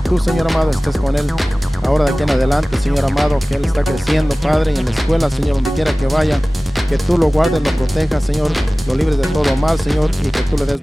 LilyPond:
<<
  \new Staff \with { instrumentName = "Synth stab" } { \time 4/4 \key fis \minor \tempo 4 = 134 r8 <fis cis' fis'>16 r2. r16 | r8 <fis cis' fis'>16 r2. r16 | r8 <fis cis' fis'>16 r2. r16 | r8 <fis cis' fis'>16 r2. r16 |
r8 <fis cis' fis'>16 r2. r16 | r8 <fis cis' fis'>16 r2. r16 | }
  \new Staff \with { instrumentName = "Acid bass" } { \clef bass \time 4/4 \key fis \minor fis,16 fis,16 fis,16 a,16 e16 fis,16 g,16 fis,16 fis,16 fis,16 a,16 e16 fis,16 g,16 fis,16 fis,16 | fis,16 a,16 e16 fis,16 r16 fis,16 fis,16 fis,16 a,16 e16 fis,16 g,16 fis,16 fis,16 fis,16 a,16 | e16 fis,16 g,16 fis,16 fis,16 fis,16 a,16 e16 fis,16 g,16 fis16 a,16 fis,,16 a,16 bis,16 bis,16 | fis,16 g,16 fis,16 fis,16 fis,16 a,16 e16 fis,16 g,16 fis,16 fis,16 fis,16 a,16 e16 fis,16 g,16 |
fis,16 fis,16 fis,16 a,16 e16 fis,16 g,16 fis,16 fis,16 fis,16 a,16 e16 fis,16 g,16 fis,16 fis,16 | fis,16 a,16 e16 fis,16 g,16 fis,16 fis,16 fis,16 a,16 e16 fis,16 g,16 fis,16 fis,16 fis,16 a,16 | }
  \new Staff \with { instrumentName = "Sub bass" } { \clef bass \time 4/4 \key fis \minor r8 fis,,16 fis,,16 r8 fis,,16 fis,,16 r8 fis,,16 fis,,16 r8 fis,,16 fis,,16 | r8 fis,,16 fis,,16 r8 fis,,16 fis,,16 r8 fis,,16 fis,,16 r8 fis,,16 fis,,16 | r8 fis,,16 fis,,16 r8 fis,,16 fis,,16 r8 fis,,16 fis,,16 r8 fis,,16 fis,,16 | r8 fis,,16 fis,,16 r8 fis,,16 fis,,16 r8 fis,,16 fis,,16 r8 fis,,16 fis,,16 |
r8 fis,,16 fis,,16 r8 fis,,16 fis,,16 r8 fis,,16 fis,,16 r8 fis,,16 fis,,16 | r8 fis,,16 fis,,16 r8 fis,,16 fis,,16 r8 fis,,16 fis,,16 r8 fis,,16 fis,,16 | }
  \new DrumStaff \with { instrumentName = "Drums" } \drummode { \time 4/4 <hh bd cymr>16 <hh cymr>16 <hho cymr>16 <hh cymr ss>16 <hc hh bd cymr>16 <hh cymr>16 <hho cymr>16 <hh cymr>16 <hh bd cymr ss>16 <hh cymr>16 <hho cymr>16 <hh cymr>16 <hc hh bd cymr>16 <hh cymr ss>16 <hho cymr>16 <hh cymr>16 | <hh bd cymr>16 <hh cymr>16 <hho cymr ss>16 <hh cymr>16 <hc hh bd cymr>16 <hh cymr>16 <hho cymr>16 <hh cymr ss>16 <hc hh bd cymr>16 <hh cymr>16 <hho cymr>16 <hh cymr>16 <hc hh bd cymr ss>16 <hh cymr>16 <hho cymr>16 <hh cymr>16 | <hh bd cymr>16 <hh cymr ss>16 <hho cymr>16 <hh cymr>16 <hc hh bd cymr>16 <hh cymr>16 <hho cymr ss>16 <hh cymr>16 <hh bd cymr>16 <hh cymr>16 <hho cymr>16 <hh cymr ss>16 <hc hh bd cymr>16 <hh cymr>16 <hho cymr>16 <hh cymr>16 | <hh bd cymr>16 <hh cymr>16 <hho cymr>16 <hh cymr>16 <hc hh bd cymr ss>16 <hh cymr>16 <hho cymr>16 <hh cymr>16 <hc hh bd cymr>16 <hh cymr ss>16 <hho cymr>16 <hh cymr>16 <hc hh bd cymr>16 <hh cymr>16 <hho cymr ss>16 <hh cymr>16 |
<hh bd cymr>16 <hh cymr>16 <hho cymr>16 <hh cymr ss>16 <hc hh bd cymr>16 <hh cymr>16 <hho cymr>16 <hh cymr>16 <hh bd cymr ss>16 <hh cymr>16 <hho cymr>16 <hh cymr>16 <hc hh bd cymr>16 <hh cymr ss>16 <hho cymr>16 <hh cymr>16 | <hh bd cymr>16 <hh cymr>16 <hho cymr ss>16 <hh cymr>16 <hc hh bd cymr>16 <hh cymr>16 <hho cymr>16 <hh cymr ss>16 <hc hh bd cymr>16 <hh cymr>16 <hho cymr>16 <hh cymr>16 <hc hh bd cymr ss>16 <hh cymr>16 <hho cymr>16 <hh cymr>16 | }
>>